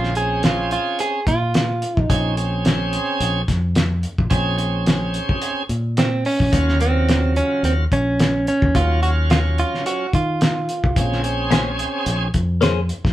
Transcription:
Already playing: fingered electric bass A#1, tonewheel organ C4 C#4 G#4, clean electric guitar F4
0.03 snare
0.15 tonewheel organ C4 C#4 G#4, clean electric guitar G#4, closed hi-hat
0.43 clean electric guitar F4, snare, closed hi-hat
0.71 clean electric guitar F4, closed hi-hat
0.99 clean electric guitar G#4, closed hi-hat
1.27 fingered electric bass A#2, clean electric guitar F4, kick, closed hi-hat
1.54 snare, closed hi-hat
1.82 closed hi-hat
1.97 fingered electric bass A#1, kick
2.02 clean electric guitar D#4
2.09 fingered electric bass A#1, tonewheel organ C4 C#4 G#4, kick, closed hi-hat
2.37 tonewheel organ C4 C#4 G#4, closed hi-hat
2.65 snare, closed hi-hat
2.93 closed hi-hat
3.20 fingered electric bass A#1, closed hi-hat
3.48 fingered electric bass F2, kick, snare, closed hi-hat
3.75 snare, closed hi-hat
4.03 closed hi-hat
4.18 fingered electric bass A#1, kick
4.30 fingered electric bass A#1, tonewheel organ C4 C#4 G#4, kick, closed hi-hat
4.58 tonewheel organ C4 C#4 G#4, closed hi-hat
4.86 snare, closed hi-hat
5.14 closed hi-hat
5.29 kick
5.42 closed hi-hat
5.69 fingered electric bass A#2, closed hi-hat
5.97 clean electric guitar C4, snare, closed hi-hat
6.25 clean electric guitar C#4, open hi-hat
6.40 fingered electric bass A#1, kick
6.52 fingered electric bass D#2, tonewheel organ F#3 C#4 F4, kick, closed hi-hat
6.68 snare
6.80 tonewheel organ C#3 F#3 F4, clean electric guitar C4, closed hi-hat
7.09 snare, closed hi-hat
7.36 clean electric guitar C#4, closed hi-hat
7.63 fingered electric bass D#2, clean electric guitar C4, closed hi-hat
7.92 fingered electric bass A#1, clean electric guitar C#4, kick, closed hi-hat
8.20 snare, closed hi-hat
8.47 clean electric guitar C#4, closed hi-hat
8.62 fingered electric bass D#2, kick
8.75 fingered electric bass D#2, tonewheel organ F#3 C#4 F4, clean electric guitar F4, kick, closed hi-hat
9.02 tonewheel organ F#3 C#4 F4, clean electric guitar F#4, closed hi-hat
9.30 clean electric guitar F4, snare, closed hi-hat
9.58 clean electric guitar F4, closed hi-hat
9.74 snare
9.86 clean electric guitar F#4, closed hi-hat
10.13 fingered electric bass D#3, clean electric guitar F4, kick, closed hi-hat
10.41 snare, closed hi-hat
10.69 closed hi-hat
10.84 fingered electric bass C2, kick
10.96 fingered electric bass A#1, tonewheel organ C4 C#4 G#4, kick, closed hi-hat
11.12 snare
11.23 tonewheel organ C4 C#4 G#4, closed hi-hat
11.51 clean electric guitar A#3 C#4 G#4 C5, snare, closed hi-hat
11.79 closed hi-hat
12.06 fingered electric bass A#1, closed hi-hat
12.34 fingered electric bass F2, kick, closed hi-hat
12.61 clean electric guitar A#3 C#4 G#4 C5, snare, closed hi-hat
12.89 closed hi-hat
13.04 fingered electric bass A#1, kick, snare

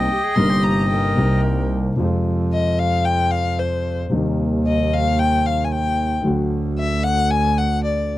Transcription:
Already playing: bandoneon D#5, violin G5
0.11 flute G4
0.24 flute G#4
0.36 grand piano G1 G2 C3 G3 A#3 D#4, double bass G1, flute A#4, violin C6
0.50 flute G4
0.64 violin A#5
0.90 flute A#4, violin G5
1.16 double bass C2, grand piano C2 C3 G3 A#3 D#4
1.96 double bass F2, grand piano F2 C3 F3 G#3
2.00 grand piano F4
2.53 violin D#5
2.79 violin F5
3.05 violin G5
3.31 violin F5
3.59 violin C5
4.10 double bass D#2, grand piano D#2 C3 D#3 G3 A#3
4.14 grand piano D#4
4.68 violin D#5
4.94 violin F5
5.19 violin G5
5.46 violin F5
5.65 violin G#5
5.72 violin G5
6.24 double bass D2, grand piano D2 D3 F#3 A3 F#4
6.79 violin E5
7.04 violin F#5
7.31 violin G#5
7.58 violin F#5
7.85 violin D5

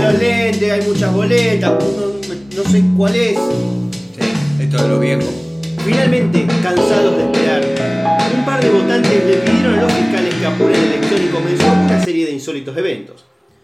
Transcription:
0.09 upright bass G1, kick, open hi-hat
0.53 closed hi-hat
0.81 open hi-hat
0.94 upright bass B1, kick, open hi-hat
1.37 closed hi-hat
1.66 grand piano C#4 E4 G4 B4 D#5
1.80 upright bass C#2, kick, open hi-hat
2.23 closed hi-hat
2.51 open hi-hat
2.65 upright bass F#2, kick, open hi-hat
3.08 upright bass C#2, closed hi-hat
3.35 grand piano B3 D4 F#4 A4 C#5, open hi-hat
3.50 upright bass B1, kick, open hi-hat
3.93 closed hi-hat
4.21 snare, open hi-hat
4.35 upright bass D2, kick, open hi-hat
4.78 grand piano B3 D4 F#4 A4 C#5, closed hi-hat
5.20 upright bass E2, kick, open hi-hat
5.63 closed hi-hat
5.78 snare
5.92 snare
6.05 upright bass A1, mid tom
6.20 mid tom
6.34 mid tom
6.48 snare
6.76 grand piano B3 E4 G#4 A4 C#5, kick, crash
6.91 upright bass C#2, kick, snare
7.19 grand piano G#3 B3 C#4, kick
7.33 upright bass E2, grand piano C#5, snare, hi-hat pedal, ride
7.62 ride
7.76 upright bass B1, grand piano E5, kick, ride
8.05 grand piano G#5
8.19 upright bass D2, kick, snare, hi-hat pedal, ride
8.61 upright bass C#2, grand piano G3 B3 E4, kick, ride
9.04 upright bass B1, kick, snare, hi-hat pedal, ride
9.08 grand piano C#5
9.33 ride
9.46 upright bass F#1, grand piano A#3 D4 E4, kick, ride
9.50 grand piano E5
9.77 grand piano F#5
9.88 upright bass A#1, kick, snare, hi-hat pedal, ride
10.17 ride
10.31 upright bass B1, kick, ride
10.60 grand piano A3 C#4 D4 E4
10.74 upright bass C#2, kick, snare, hi-hat pedal, ride
11.03 muted upright bass stroke, snare, ride
11.16 upright bass D2, kick, ride
11.59 upright bass F#2, grand piano A3 C#4 D4 E4, kick, snare, hi-hat pedal, ride
11.64 grand piano G5
11.88 grand piano E5, ride
12.02 grand piano G3 D4

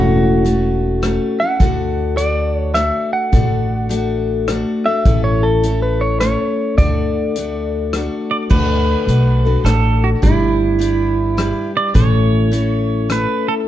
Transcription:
Already playing: upright bass E1, steel-string acoustic guitar A2 E3 A3 C#4 E4 A4, clean electric guitar F#4
0.45 steel-string acoustic guitar A3 C#4 E4 A4, closed hi-hat
1.02 steel-string acoustic guitar A3 C#4 E4 A4, cross-stick, closed hi-hat
1.40 steel-string acoustic guitar A3 C#4 E4 A4, clean electric guitar F#5
1.60 upright bass D2, steel-string acoustic guitar D3 A3 D4 F#4 A4, kick, closed hi-hat
2.17 steel-string acoustic guitar A3 D4 F#4 A4, clean electric guitar D5, closed hi-hat
2.56 clean electric guitar C#5
2.74 steel-string acoustic guitar A3 D4 F#4 A4, clean electric guitar E5, cross-stick, closed hi-hat
3.13 clean electric guitar F#5
3.32 upright bass A1, steel-string acoustic guitar D3 A3 D4 F#4 A4, kick, closed hi-hat
3.89 steel-string acoustic guitar A3 D4 F#4 A4, closed hi-hat
4.48 steel-string acoustic guitar A3 D4 F#4 A4, cross-stick, closed hi-hat
4.86 steel-string acoustic guitar D4 F#4 A4, clean electric guitar E5
5.05 upright bass A1, steel-string acoustic guitar A2 E3 A3 C#4 E4 A4, kick, closed hi-hat
5.24 clean electric guitar C#5
5.43 clean electric guitar A4
5.63 steel-string acoustic guitar A3 C#4 E4 A4, closed hi-hat
5.82 clean electric guitar B4
6.01 clean electric guitar C#5
6.20 steel-string acoustic guitar A3 C#4 E4 A4, clean electric guitar C#5, cross-stick, closed hi-hat
6.78 upright bass D2, steel-string acoustic guitar D3 A3 D4 F#4 A4, clean electric guitar D5, kick, closed hi-hat
7.35 steel-string acoustic guitar A3 D4 F#4 A4, closed hi-hat
7.93 steel-string acoustic guitar A3 D4 F#4 A4, cross-stick, closed hi-hat
8.31 pedal steel guitar D5
8.50 upright bass D2, steel-string acoustic guitar D3 A3 D4 F#4 A4, pedal steel guitar B4, kick, crash
9.07 upright bass B1, steel-string acoustic guitar A3 D4 F#4 A4, closed hi-hat
9.45 steel-string acoustic guitar D4 F#4 A4
9.64 upright bass A1, steel-string acoustic guitar A3 D4 F#4 A4, pedal steel guitar A4, cross-stick, closed hi-hat
10.04 pedal steel guitar F#4
10.22 upright bass G1, steel-string acoustic guitar G3 D4 G4 B4, pedal steel guitar E4, kick, closed hi-hat
10.79 steel-string acoustic guitar G3 D4 G4 B4, closed hi-hat
11.37 steel-string acoustic guitar G3 D4 G4 B4, cross-stick, closed hi-hat
11.77 pedal steel guitar D5
11.94 upright bass A1, steel-string acoustic guitar A2 E3 A3 C#4 E4 A4, pedal steel guitar C#5, kick, closed hi-hat
12.52 steel-string acoustic guitar A3 C#4 E4 A4, closed hi-hat
13.09 steel-string acoustic guitar A3 C#4 E4 A4, pedal steel guitar B4, cross-stick, closed hi-hat
13.48 pedal steel guitar A4

